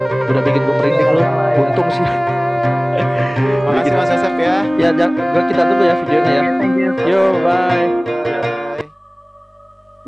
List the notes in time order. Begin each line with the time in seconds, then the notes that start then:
0.05 A#4
0.09 C3 G3 C5
0.21 A#4
0.27 C3 G3 C5
0.38 A#4
0.45 C3 G3 C5
0.55 A#4
0.82 C3 G3 C5
1.00 C3 G3
1.18 C3 G3 F4
1.54 C3 G3
1.73 C3 G3
1.91 C3 G3
2.27 C3 G3
2.63 C3 G3
3.00 C3 G3
3.18 C3 G3
3.36 C3 G3 G#4
3.72 C3 G3 F4
3.91 C3 G3
4.09 F3 C4
4.45 F3 C4 D#4
4.63 F3 C4
4.80 F3 C4
5.17 F3 C4 F4
5.34 F3 C4
5.53 F3 C4 F4
5.89 F3 C4
6.06 F3 C4 F4
6.25 F3 C4
6.61 F3 C4
6.98 A#3 F4
7.33 A#3 F4
7.51 A#3 F4
7.69 A#3 F4
8.06 A#3 F4
8.25 A#3 F4
8.42 A#3 F4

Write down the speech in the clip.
Udah bikin gue merinding lu. sama-sama, ya. Untung sih. Iya. Makasih Bikin- Mas Yosep ya. ya ja- gua kita tunggu ya videonya ya. Oke, thank you. Yo, Oke, bye. oh, bye.